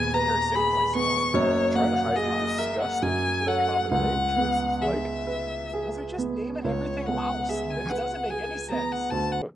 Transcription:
0.00 1.32 D#1 medium
0.00 1.32 D#2 medium
0.00 0.95 B3 medium
0.00 0.39 G#4 medium
0.00 0.15 G#5 loud
0.14 0.79 B4 medium
0.14 0.56 A#5 loud
0.55 1.20 G#4 medium
0.55 0.95 B5 loud
0.95 1.35 B3 medium
0.95 1.36 C#6 loud
1.33 2.97 F#1 medium
1.33 2.98 F#2 medium
1.33 1.77 C#5 loud
1.75 2.42 A#3 medium
1.75 2.17 F#5 medium
2.16 2.84 G#4 medium
2.16 2.59 D#5 medium
2.58 3.02 A#4 medium
2.58 2.80 E5 medium
2.80 3.04 F#5 medium
3.02 3.89 F#2 medium
3.02 3.49 G#5 loud
3.46 3.87 A4 medium
3.46 3.87 C#5 medium
3.46 3.91 F#5 loud
3.91 6.59 C#2 medium
3.91 4.83 F#5 loud
4.37 5.09 B3 medium
4.81 5.54 G#4 soft
4.81 6.19 E5 medium
5.27 6.00 B4 medium
5.74 6.46 G#4 medium
6.18 6.63 B3 medium
6.63 9.08 C#2 medium
6.63 7.08 C#5 medium
7.06 7.74 B3 soft
7.06 7.50 F#5 medium
7.49 8.14 G#4 soft
7.49 7.72 E5 medium
7.70 7.91 G#5 medium
7.89 8.55 B4 soft
7.89 8.32 F#5 medium
8.30 8.95 G#4 soft
8.30 8.70 G#5 medium
8.71 9.12 B3 medium
8.71 8.94 A#5 medium
8.92 9.12 F#5 medium
9.10 9.42 D2 medium
9.10 9.33 A5 loud
9.32 9.42 F#5 medium

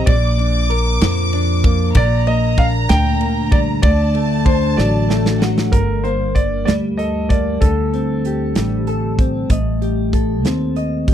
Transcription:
0.00 0.13 G3 medium
0.00 0.14 C4 medium
0.00 0.13 G4 medium
0.00 0.70 A#4 medium
0.06 0.97 A#1 loud
0.06 1.95 A#2 medium
0.06 0.73 D5 medium
0.06 1.95 D6 loud
0.06 kick loud
0.06 ride medium
0.38 1.33 D4 medium
0.38 ride soft
0.70 2.01 A#4 medium
0.70 ride soft
1.01 1.91 F2 loud
1.01 2.02 F3 medium
1.01 snare loud
1.01 ride medium
1.33 2.58 D4 medium
1.33 ride medium
1.64 2.01 A#3 medium
1.64 kick loud
1.64 ride soft
1.95 2.85 A#1 loud
1.95 3.84 A#2 medium
1.95 2.25 D5 loud
1.95 3.84 A#5 loud
1.95 kick loud
1.95 ride medium
2.27 3.19 A#3 medium
2.27 2.59 D#5 loud
2.27 ride soft
2.58 4.45 D4 medium
2.58 2.65 F5 loud
2.58 kick medium
2.58 ride soft
2.89 3.79 D2 loud
2.89 3.82 D3 medium
2.89 3.54 G5 loud
2.89 snare loud
2.89 ride medium
3.21 3.89 A#3 medium
3.21 ride medium
3.51 3.89 G3 medium
3.51 3.59 D5 medium
3.51 kick loud
3.51 ride soft
3.82 4.74 D2 loud
3.82 7.32 D3 medium
3.82 4.48 D5 loud
3.82 5.41 A5 loud
3.82 kick loud
3.82 ride medium
4.14 5.08 A3 medium
4.14 ride soft
4.46 7.96 D4 medium
4.46 4.75 C5 medium
4.46 kick loud
4.46 ride soft
4.77 5.69 A1 loud
4.77 5.39 F#3 medium
4.77 5.45 D5 medium
4.77 snare medium
5.09 6.04 A3 medium
5.09 snare medium
5.26 snare medium
5.40 5.79 F#3 medium
5.40 5.72 F#5 medium
5.40 snare loud
5.58 snare loud
5.72 6.63 G1 medium
5.72 7.61 G2 medium
5.72 6.05 A#4 medium
5.72 kick medium
5.72 closed hi-hat medium
6.04 7.29 A#3 soft
6.04 6.36 C5 medium
6.04 closed hi-hat soft
6.35 6.64 D5 medium
6.35 kick medium
6.35 closed hi-hat soft
6.65 7.58 D2 medium
6.65 8.55 G3 medium
6.65 6.73 D5 medium
6.65 snare loud
6.65 closed hi-hat medium
6.97 7.63 A4 medium
6.97 7.31 D#5 medium
6.97 closed hi-hat medium
7.29 7.68 A#3 soft
7.29 7.62 D5 medium
7.29 kick medium
7.29 closed hi-hat soft
7.61 8.52 D2 loud
7.61 9.50 D3 medium
7.61 9.14 A4 medium
7.61 8.87 A4 soft
7.61 kick medium
7.61 closed hi-hat medium
7.93 9.18 C4 soft
7.93 closed hi-hat soft
8.25 9.82 G4 soft
8.25 closed hi-hat soft
8.55 9.46 A1 medium
8.55 10.16 G3 medium
8.55 snare medium
8.55 closed hi-hat medium
8.87 9.50 A4 medium
8.87 closed hi-hat soft
9.19 9.56 C4 medium
9.19 kick medium
9.19 closed hi-hat soft
9.50 10.44 A1 medium
9.50 11.13 A3 medium
9.50 10.75 D#5 soft
9.50 kick loud
9.50 closed hi-hat medium
9.82 11.07 G4 medium
9.82 closed hi-hat soft
10.13 11.13 A4 medium
10.13 kick medium
10.13 closed hi-hat soft
10.44 11.13 D#2 medium
10.44 11.13 C4 medium
10.44 snare medium
10.44 closed hi-hat medium
10.76 11.13 D#5 soft
10.76 closed hi-hat soft
11.08 11.13 G4 soft
11.08 kick medium
11.08 closed hi-hat soft

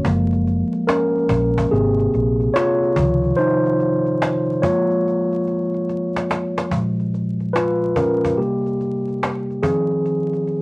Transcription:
0.05 0.62 F#1 loud
0.05 0.65 F3 medium
0.05 0.65 G#3 medium
0.05 0.66 A#3 medium
0.05 cajon bass loud
0.33 cajon slap soft
0.47 cajon slap soft
0.73 cajon slap soft
0.87 1.68 C#4 medium
0.87 1.67 A#4 medium
0.87 cajon slap loud
1.18 cajon slap soft
1.29 1.64 A#1 medium
1.29 cajon bass medium
1.58 cajon bass medium
1.71 2.06 G#1 loud
1.71 2.32 C3 medium
1.71 2.32 A#3 medium
1.71 2.51 C4 medium
1.71 2.32 G4 medium
1.71 2.57 G#4 medium
1.71 cajon slap soft
1.99 cajon slap soft
2.14 2.48 A#1 loud
2.14 cajon slap soft
2.41 cajon slap soft
2.54 3.35 F4 medium
2.54 3.40 C#5 loud
2.54 cajon slap loud
2.54 cajon slap medium
2.83 cajon slap soft
2.96 3.31 C#2 loud
2.96 4.18 C3 medium
2.96 4.17 D#3 medium
2.96 4.18 F3 medium
2.96 cajon bass loud
3.24 cajon slap soft
3.37 4.59 D#4 medium
3.37 4.66 C5 loud
3.37 cajon slap soft
3.66 cajon slap soft
3.80 cajon slap soft
4.06 cajon slap soft
4.22 cajon slap loud
4.22 cajon slap medium
4.51 cajon slap soft
4.62 5.84 F3 medium
4.62 5.84 G#3 soft
4.62 5.85 A#3 medium
4.62 6.26 F4 medium
4.62 6.25 C#5 medium
4.62 cajon bass loud
4.90 cajon slap soft
5.08 cajon slap soft
5.33 cajon slap soft
5.47 cajon slap soft
5.74 cajon slap soft
5.89 cajon slap medium
6.16 cajon slap medium
6.31 cajon slap loud
6.58 cajon slap medium
6.71 7.93 A#2 medium
6.71 7.92 F3 soft
6.71 7.92 G#3 soft
6.71 cajon bass medium
7.00 cajon slap soft
7.14 cajon slap soft
7.40 cajon slap soft
7.53 7.94 F4 medium
7.53 7.93 B4 medium
7.53 cajon slap loud
7.53 cajon slap medium
7.85 cajon slap soft
7.96 8.36 C#4 medium
7.96 8.39 A#4 medium
7.96 cajon bass medium
8.25 cajon bass medium
8.37 8.98 C3 soft
8.37 8.99 G3 soft
8.37 9.60 A#3 medium
8.37 9.67 G4 medium
8.42 cajon slap soft
8.66 cajon slap soft
8.81 cajon slap soft
9.08 cajon slap soft
9.23 cajon slap loud
9.23 cajon slap medium
9.50 cajon slap soft
9.62 10.61 D#3 medium
9.62 10.61 F3 soft
9.62 10.61 C4 medium
9.62 10.61 G#4 medium
9.62 cajon bass medium
9.91 cajon slap soft
10.06 cajon slap soft
10.33 cajon slap soft
10.47 cajon slap soft

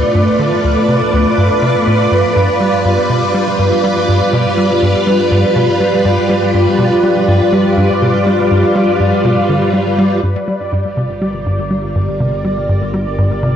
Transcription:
0.00 2.36 A3 medium
0.00 13.55 F4 medium
0.00 10.23 B4 medium
0.00 10.24 B4 medium
0.00 13.55 D5 medium
0.15 0.28 G2 medium
0.39 0.53 D3 medium
0.64 0.77 D2 medium
0.89 1.02 C3 medium
1.13 1.27 D2 medium
1.38 1.51 G2 medium
1.62 1.76 C3 medium
1.87 2.07 A2 medium
2.12 2.25 G2 medium
2.36 2.50 G2 medium
2.36 13.55 G3 medium
2.61 2.74 G3 medium
2.85 2.99 G2 medium
3.10 3.23 B2 medium
3.35 3.48 G3 medium
3.59 3.72 G2 medium
3.84 3.97 G3 medium
4.09 4.22 G2 medium
4.33 4.46 B2 medium
4.57 4.71 G3 medium
4.82 4.96 G2 medium
5.07 5.20 G3 medium
5.31 5.45 G2 medium
5.56 5.69 B2 medium
5.80 5.94 G3 medium
6.05 6.18 G2 medium
6.30 6.43 G3 medium
6.54 6.68 G2 medium
6.79 6.92 B2 medium
7.03 7.17 G3 medium
7.28 7.41 G2 medium
7.52 7.66 G3 medium
7.77 7.91 G2 medium
8.02 8.15 B2 medium
8.26 8.40 G3 medium
8.51 8.64 G2 medium
8.76 8.89 G3 medium
9.00 9.13 G2 medium
9.25 9.38 B2 medium
9.49 9.63 D3 medium
9.74 9.87 G3 medium
9.99 10.19 G3 loud
10.23 13.55 G1 medium
10.23 10.37 G2 medium
10.23 13.55 D5 medium
10.48 10.61 G3 medium
10.72 10.86 G2 medium
10.97 11.10 C3 medium
10.97 13.55 A#4 medium
11.22 11.35 G3 medium
11.46 11.60 G2 medium
11.71 11.84 G3 medium
11.95 12.09 G2 medium
12.20 12.33 C3 medium
12.44 12.58 G3 medium
12.69 12.82 G2 medium
12.94 13.07 G3 medium
13.18 13.32 G2 medium
13.43 13.55 C3 medium

